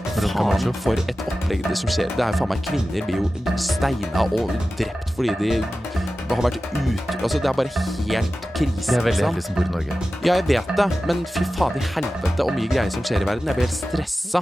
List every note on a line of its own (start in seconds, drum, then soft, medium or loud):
0.05 bombo low medium
0.05 cowbell medium
0.05 djembe slap medium
0.05 low conga medium
0.05 djembe bass medium
0.05 shekere medium
0.17 bombo rim medium
0.17 high conga medium
0.17 djembe tone medium
0.17 djembe bass medium
0.17 shekere soft
0.29 djembe slap medium
0.40 cowbell soft
0.40 shekere soft
0.51 bombo rim medium
0.51 bombo low medium
0.51 djembe tone loud
0.51 high conga medium
0.51 djembe tone medium
0.51 shekere soft
0.62 djembe slap medium
0.74 djembe slap medium
0.74 djembe slap soft
0.74 shekere soft
0.85 bombo rim medium
0.85 cowbell soft
0.85 high conga medium
0.85 djembe bass medium
0.97 bombo low medium
0.97 djembe slap medium
0.97 djembe tone medium
0.97 low conga medium
0.97 shekere medium
1.09 high conga soft
1.18 cowbell soft
1.18 djembe slap medium
1.18 djembe tone loud
1.18 high conga soft
1.30 bombo rim medium
1.30 djembe slap medium
1.30 djembe slap soft
1.30 djembe tone medium
1.30 high conga medium
1.30 djembe bass medium
1.41 bombo low medium
1.41 djembe slap medium
1.41 high conga soft
1.41 shekere soft
1.53 djembe bass medium
1.53 shekere soft
1.64 bombo rim loud
1.64 cowbell soft
1.64 djembe slap medium
1.64 high conga medium
1.64 djembe tone medium
1.77 djembe slap soft
1.87 bombo low medium
1.87 cowbell medium
1.87 djembe bass medium
1.87 low conga medium
1.87 shekere medium
1.99 bombo rim medium
1.99 djembe tone medium
1.99 high conga medium
1.99 shekere soft
2.10 djembe slap loud
2.10 djembe slap medium
2.21 cowbell soft
2.21 shekere soft
2.32 bombo rim medium
2.32 bombo low medium
2.32 djembe tone medium
2.32 high conga medium
2.32 shekere soft
2.55 djembe slap soft
2.55 djembe tone medium
2.55 djembe bass medium
2.55 shekere soft
2.67 bombo rim medium
2.67 cowbell soft
2.67 djembe slap loud
2.67 high conga medium
2.77 bombo low medium
2.77 djembe tone medium
2.77 low conga medium
2.77 shekere medium
2.89 djembe tone medium
2.89 high conga soft
3.01 cowbell medium
3.01 djembe slap medium
3.01 high conga soft
3.12 bombo rim medium
3.12 djembe slap soft
3.12 djembe tone medium
3.12 high conga medium
3.12 djembe bass medium
3.24 bombo low loud
3.24 high conga soft
3.24 shekere soft
3.35 shekere soft
3.46 bombo rim loud
3.46 cowbell soft
3.46 djembe tone medium
3.46 high conga medium
3.46 djembe bass medium
3.57 djembe slap soft
3.57 djembe tone medium
3.69 bombo rim soft
3.69 bombo low medium
3.69 cowbell medium
3.69 djembe slap medium
3.69 high conga soft
3.69 djembe bass medium
3.69 low conga medium
3.69 shekere medium
3.80 bombo rim medium
3.80 djembe tone medium
3.80 high conga medium
3.80 djembe bass loud
3.80 shekere soft
3.91 djembe slap medium
3.91 djembe tone medium
3.91 shekere soft
4.03 bombo rim soft
4.03 cowbell soft
4.03 djembe slap medium
4.14 bombo rim medium
4.14 bombo low medium
4.14 high conga medium
4.14 djembe tone medium
4.14 djembe bass loud
4.14 shekere soft
4.26 djembe tone medium
4.37 djembe slap medium
4.37 djembe bass medium
4.37 shekere soft
4.48 bombo rim medium
4.48 cowbell soft
4.48 high conga medium
4.48 djembe bass medium
4.48 shekere soft
4.60 bombo low medium
4.60 djembe tone medium
4.60 low conga medium
4.60 shekere soft
4.71 djembe slap medium
4.71 djembe slap soft
4.71 high conga soft
4.83 cowbell soft
4.83 djembe slap medium
4.83 shekere soft
4.94 bombo rim medium
4.94 djembe tone soft
4.94 djembe bass medium
5.06 bombo low medium
5.06 low conga soft
5.06 shekere soft
5.17 djembe slap soft
5.17 low conga soft
5.17 shekere soft
5.28 bombo rim loud
5.28 cowbell soft
5.28 djembe tone medium
5.28 high conga medium
5.40 djembe slap soft
5.40 high conga medium
5.50 bombo low medium
5.50 cowbell medium
5.50 djembe bass medium
5.50 low conga medium
5.50 shekere soft
5.62 bombo rim medium
5.62 djembe slap medium
5.62 djembe tone medium
5.62 high conga medium
5.62 shekere soft
5.72 djembe slap medium
5.85 cowbell soft
5.85 djembe slap medium
5.85 shekere soft
5.95 bombo rim medium
5.95 bombo low loud
5.95 djembe tone medium
5.95 high conga medium
5.95 djembe bass loud
5.95 shekere soft
6.07 djembe slap medium
6.18 djembe slap soft
6.18 djembe slap medium
6.18 djembe bass medium
6.18 shekere soft
6.29 bombo rim medium
6.29 cowbell soft
6.29 djembe slap medium
6.29 high conga medium
6.41 bombo low medium
6.41 djembe tone medium
6.41 djembe bass medium
6.41 low conga medium
6.41 shekere medium
6.52 djembe slap medium
6.52 high conga soft
6.63 cowbell soft
6.63 djembe slap medium
6.63 high conga soft
6.74 bombo rim medium
6.74 djembe slap medium
6.74 high conga medium
6.74 djembe tone soft
6.74 djembe bass medium
6.86 bombo low medium
6.86 high conga soft
6.86 djembe bass loud
6.86 shekere soft
6.98 djembe slap medium
6.98 shekere soft
7.08 bombo rim medium
7.08 cowbell soft
7.08 djembe slap medium
7.08 high conga medium
7.08 djembe tone medium
7.19 djembe slap medium
7.19 djembe slap soft
7.31 bombo low medium
7.31 cowbell medium
7.31 djembe bass medium
7.31 low conga medium
7.31 shekere medium
7.42 bombo rim medium
7.42 djembe tone medium
7.42 high conga medium
7.42 shekere soft
7.54 djembe slap medium
7.65 cowbell soft
7.65 shekere soft
7.75 bombo rim medium
7.75 bombo low medium
7.75 djembe tone medium
7.75 high conga medium
7.75 shekere soft
7.87 djembe tone loud
7.98 djembe slap soft
7.98 djembe tone medium
7.98 djembe bass medium
7.98 shekere soft
8.10 bombo rim medium
8.10 cowbell soft
8.10 high conga medium
8.10 djembe tone medium
8.20 bombo low loud
8.20 djembe tone medium
8.20 low conga medium
8.20 shekere medium
8.22 djembe tone medium
8.33 djembe slap medium
8.33 high conga soft
8.43 cowbell soft
8.43 djembe slap medium
8.43 high conga soft
8.55 bombo rim medium
8.55 djembe slap soft
8.55 djembe tone medium
8.55 djembe tone loud
8.55 djembe bass medium
8.66 bombo low medium
8.66 djembe tone medium
8.66 high conga soft
8.66 shekere soft
8.78 djembe tone medium
8.78 shekere soft
8.88 bombo rim loud
8.88 cowbell soft
8.88 high conga medium
8.88 djembe tone medium
9.00 djembe slap soft
9.00 djembe slap medium
9.10 bombo low medium
9.10 cowbell medium
9.10 djembe bass medium
9.10 low conga medium
9.10 shekere medium
9.22 bombo rim medium
9.22 djembe tone medium
9.22 high conga medium
9.22 shekere soft
9.34 djembe slap medium
9.45 cowbell soft
9.45 shekere soft
9.56 bombo rim medium
9.56 bombo low medium
9.56 djembe tone medium
9.56 high conga medium
9.56 shekere soft
9.79 djembe slap soft
9.79 djembe bass medium
9.79 shekere soft
9.90 bombo rim medium
9.90 djembe slap medium
9.90 high conga medium
10.01 bombo low medium
10.01 djembe tone medium
10.01 low conga medium
10.01 shekere medium
10.13 djembe slap medium
10.13 high conga soft
10.23 cowbell soft
10.23 djembe slap medium
10.23 high conga soft
10.34 bombo rim medium
10.34 djembe slap soft
10.34 djembe slap medium
10.34 djembe tone medium
10.34 djembe bass medium
10.46 bombo low loud
10.46 djembe tone medium
10.46 high conga soft
10.46 shekere soft
10.57 djembe slap medium
10.57 shekere soft
10.67 bombo rim loud
10.67 cowbell soft
10.67 djembe tone medium
10.67 high conga medium
10.79 djembe slap soft
10.90 bombo rim soft
10.90 bombo low medium
10.90 cowbell medium
10.90 djembe slap soft
10.90 djembe tone loud
10.90 djembe bass medium
10.90 low conga medium
10.90 shekere medium
11.02 bombo rim medium
11.02 djembe tone medium
11.02 high conga medium
11.13 djembe slap medium
11.13 djembe tone loud
11.13 shekere soft
11.25 cowbell soft
11.25 djembe slap soft
11.35 bombo rim loud
11.35 bombo low medium
11.35 djembe tone loud
11.35 djembe tone medium
11.35 high conga medium
11.35 shekere soft
11.48 bombo rim soft
11.48 shekere soft
11.58 bombo rim soft
11.58 djembe tone loud
11.58 djembe bass medium
11.58 shekere soft
11.69 bombo rim medium
11.69 cowbell soft
11.69 djembe slap soft
11.69 high conga medium
11.81 bombo rim soft
11.81 bombo low medium
11.81 djembe slap soft
11.81 djembe tone medium
11.81 djembe tone loud
11.81 high conga soft
11.81 low conga medium
11.81 shekere medium
12.03 cowbell soft
12.03 djembe slap loud
12.03 djembe slap medium
12.03 shekere soft
12.15 bombo rim medium
12.15 djembe tone medium
12.15 high conga medium
12.15 djembe bass medium
12.15 shekere soft
12.26 bombo low loud
12.26 djembe slap loud
12.26 djembe bass soft
12.26 shekere soft
12.38 high conga soft
12.38 djembe bass soft
12.48 bombo rim loud
12.48 cowbell soft
12.48 djembe slap soft
12.48 high conga medium
12.48 shekere soft
12.60 djembe slap medium
12.60 shekere soft
12.71 bombo low medium
12.71 cowbell medium
12.71 djembe bass medium
12.71 low conga medium
12.71 shekere medium
12.82 bombo rim medium
12.82 djembe tone medium
12.82 high conga medium
12.82 djembe tone medium
12.82 shekere soft
12.94 djembe slap medium
13.05 cowbell medium
13.05 shekere soft
13.15 bombo rim medium
13.15 bombo low loud
13.15 high conga medium
13.15 djembe tone medium
13.15 shekere soft
13.27 djembe slap medium
13.38 djembe slap soft
13.38 djembe bass medium
13.38 shekere soft
13.49 bombo rim medium
13.49 cowbell medium
13.49 djembe tone loud
13.49 high conga medium
13.60 bombo low medium
13.60 djembe slap medium
13.60 djembe tone medium
13.60 low conga medium
13.60 shekere medium
13.72 high conga soft
13.72 djembe tone medium
13.82 cowbell medium
13.82 djembe slap medium
13.82 djembe tone medium
13.82 high conga soft
13.94 bombo rim medium
13.94 djembe slap soft
13.94 high conga medium
13.94 djembe tone medium
13.94 djembe bass medium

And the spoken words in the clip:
Rundt Faen for et opplegg det som skjer. Det er jo faen meg Kvinner blir jo steina og drept fordi de har vært ut Altså, det er bare helt krise. Vi er veldig liksom. heldige som bor i Norge. Ja, jeg vet det, men fy faen i helvete og mye greier som skjer i verden. Jeg blir helt stressa.